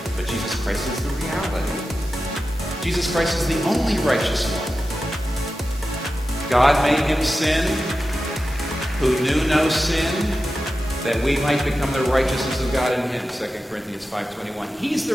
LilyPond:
<<
  \new Staff \with { instrumentName = "Supersaw synth" } { \time 4/4 \key cis \minor \tempo 4 = 130 <fis a cis' a' cis''>16 r16 <fis a cis' a' cis''>16 <fis a cis' a' cis''>16 <fis a cis' a' b'>16 r16 <fis a cis' a' dis''>16 <fis a cis' a' cis''>16 <fis a cis' e''>16 r16 <fis a cis' a' b'>16 <fis a cis' a' cis''>8 <fis a cis' a' dis''>16 <fis a cis' a' cis''>16 r16 | <fis a cis' a' cis''>16 r16 <fis a cis' a' cis''>16 <fis a cis' a' cis''>16 <fis a cis' a' b'>16 r16 <fis a cis' a' dis''>16 <fis a cis' a' cis''>16 <fis a cis' a' e''>16 r16 <fis a cis' a' b'>16 <fis a cis' a' cis''>8 <fis a cis' a' dis''>16 <fis a cis' a' cis''>16 r16 | <e a cis' a' cis''>16 r16 <e a cis' a' cis''>16 <e a cis' a' cis''>16 r8 <e a cis' a' e''>16 <e a cis' a' cis''>16 <e a fis''>16 r16 <e a cis' a' b'>16 <e a cis' a' cis''>8 <e a cis' a' e''>16 <e a cis' a' cis''>16 r16 | <e a cis' a' cis''>16 r16 <e a cis' a' cis''>16 <e a cis' a' cis''>16 <e a cis' a' b'>16 r16 <e a cis' a' e''>16 <e a cis' a' cis''>16 <e a cis' a' fis''>16 r16 <e a cis' a' e''>8 <e a cis' a'>16 r16 <e a cis' a' e''>16 r16 |
<e gis cis' gis' cis''>16 r16 <e gis cis' gis' cis''>16 <e gis cis' gis' cis''>16 r8 <e gis cis' gis' dis''>16 <e gis cis' gis' cis''>16 e16 r16 <e gis cis' gis' b'>16 <e gis cis' gis' cis''>8 <e gis cis' gis' dis''>16 <e gis cis' gis' cis''>16 r16 | <e gis cis' gis' cis''>16 r16 <e gis cis' gis' cis''>16 <e gis cis' gis' cis''>16 <e gis cis' gis' b'>16 r16 <e gis cis' gis' dis''>16 <e gis cis' gis' cis''>16 <e gis cis' gis' e''>16 r16 <e gis cis' gis' b'>16 <e gis cis' gis' cis''>8 <e gis cis' gis' dis''>16 <e gis cis' gis' cis''>16 r16 | <e gis cis' gis' cis''>16 r16 <e gis cis' gis' cis''>16 <e gis cis' gis' cis''>16 <e gis b'>16 r16 <e gis cis' gis' dis''>16 <e gis cis' gis' cis''>16 <e gis cis' gis'>16 r16 <e gis cis' gis' b'>16 <e gis cis' gis' cis''>8 <e gis cis' gis' dis''>16 <e gis cis' gis' cis''>16 r16 | }
  \new Staff \with { instrumentName = "Analog synth bass" } { \clef bass \time 4/4 \key cis \minor fis,,16 r16 fis,,16 r16 fis,,16 r16 fis,,16 r16 fis,,16 fis,,16 fis,,16 fis,,16 fis,,16 r16 fis,,16 r16 | fis,,16 r16 fis,,16 r16 fis,,16 r16 fis,,16 r16 fis,,16 fis,,16 fis,,16 fis,,16 fis,,16 r16 fis,,16 r16 | a,,16 r16 a,,16 r16 a,,16 r16 a,,16 r16 a,,16 a,,16 a,,16 a,,16 a,,16 r16 a,,16 r16 | a,,16 r16 a,,16 r16 a,,16 r16 a,,16 r16 e,16 a,,16 a,,16 a,,16 a,,16 r16 a,,16 r16 |
cis,16 r16 cis,16 r16 cis,16 r16 cis,16 r16 cis,16 cis,16 cis,16 cis,16 cis,16 r16 cis,16 r16 | cis,16 r16 cis,16 r16 cis,16 r16 cis,16 r16 cis,16 cis,16 cis,16 cis,16 cis,16 r16 cis,16 r16 | cis,16 r16 cis,16 r16 cis,16 r16 cis,16 r16 cis,16 cis,16 cis,16 cis,16 cis,16 r16 cis,16 r16 | }
  \new DrumStaff \with { instrumentName = "Drums" } \drummode { \time 4/4 <hh bd cymr>16 hh16 <hho ss>16 hh16 <hc hh bd cymr>16 hh16 hho16 hh16 <hh bd cymr>16 <hh ss>16 hho16 <hh ss>16 <hc hh bd cymr>16 hh16 hho16 hh16 | <hh bd cymr>16 hh16 <hho ss>16 hh16 <hc hh bd cymr>16 hh16 hho16 hh16 <hh bd cymr>16 <hc hh ss>16 hho16 <hh ss>16 <hc hh bd cymr>16 hh16 hho16 hh16 | <hh bd cymr>16 hh16 <hho ss>16 hh16 <hc hh bd cymr>16 hh16 hho16 hh16 <hh bd cymr>16 <hh ss>16 hho16 <hh ss>16 <hc hh bd cymr>16 hh16 hho16 hh16 | <hh bd cymr>16 hh16 <hho ss>16 hh16 <hc hh bd cymr>16 hh16 hho16 hh16 <hh bd cymr>16 <hc hh ss>16 hho16 <hh ss>16 <hc hh bd cymr>16 hh16 hho16 hh16 |
<cymc hh bd cymr>16 hh16 <hho ss>16 hh16 <hc hh bd cymr>16 hh16 hho16 hh16 <hh bd cymr>16 <hh ss>16 hho16 <hh ss>16 <hc hh bd cymr>16 hh16 hho16 hh16 | <hh bd cymr>16 hh16 <hho ss>16 hh16 <hc hh bd cymr>16 hh16 hho16 hh16 <hh bd cymr>16 <hc hh ss>16 hho16 <hh ss>16 <hc hh bd cymr>16 hh16 hho16 hh16 | <hh bd cymr>16 hh16 <hho ss>16 hh16 <hc hh bd cymr>16 hh16 hho16 hh16 <hh bd cymr>16 <hh ss>16 hho16 <hh ss>16 <hc hh bd cymr>16 hh16 hho16 hh16 | }
>>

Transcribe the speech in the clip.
But Jesus Christ is the reality. Jesus Christ is the only righteous one. God made him sin who knew no sin that we might become the righteousness of God in him 2 corinthians 5.21 he's the